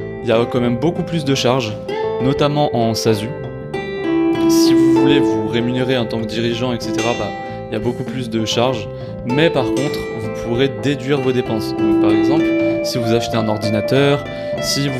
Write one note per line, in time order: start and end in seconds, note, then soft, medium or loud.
0.00 0.26 A2 medium
0.00 0.35 C4 soft
0.00 1.88 G4 medium
0.35 0.95 C4 soft
0.64 1.20 A3 medium
0.95 1.27 C4 soft
1.28 2.81 C4 soft
1.57 2.13 A2 medium
1.88 3.73 A4 loud
2.20 3.12 G4 soft
2.51 3.06 A3 soft
2.81 5.60 C4 soft
3.12 3.74 G4 soft
3.44 3.99 A2 medium
3.74 4.65 G4 medium
4.04 4.33 E4 medium
4.35 4.91 A3 medium
4.35 5.28 E4 medium
4.66 4.96 G4 medium
4.96 6.20 A4 loud
5.28 5.83 A2 medium
5.60 6.51 C4 soft
5.90 6.83 G4 soft
6.20 6.76 A3 medium
6.52 7.45 C4 soft
6.84 6.98 E4 soft
6.98 7.75 G4 soft
7.14 7.69 A2 medium
7.46 8.38 C4 soft
7.77 8.67 G4 soft
8.07 8.62 A3 medium
8.38 10.23 C4 soft
8.68 8.95 G4 soft
9.00 9.55 A2 medium
9.29 11.15 A4 loud
9.61 9.76 E4 soft
9.76 10.53 G4 soft
9.91 10.47 A3 medium
10.24 13.02 C4 soft
10.54 11.15 G4 soft
10.83 11.39 A2 medium
11.17 12.08 G4 medium
11.46 11.77 E4 medium
11.77 12.33 A3 medium
11.77 12.71 E4 medium
12.09 12.39 G4 loud
12.40 13.01 D5 medium
12.70 13.26 D3 medium
13.02 14.98 F4 soft
13.33 13.63 E5 medium
13.62 14.18 D4 medium
13.62 13.94 D5 medium
13.95 14.25 E5 medium
14.25 14.56 D5 medium
14.56 14.98 D3 medium
14.56 14.87 E5 medium
14.88 14.98 D5 medium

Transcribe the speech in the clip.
il y a quand même beaucoup plus de charges, notamment en SASU. Si vous voulez vous rémunérer en tant que dirigeant, etc., bah, il y a beaucoup plus de charges. Mais par contre, vous pourrez déduire vos dépenses. Donc par exemple, si vous achetez un ordinateur, si vous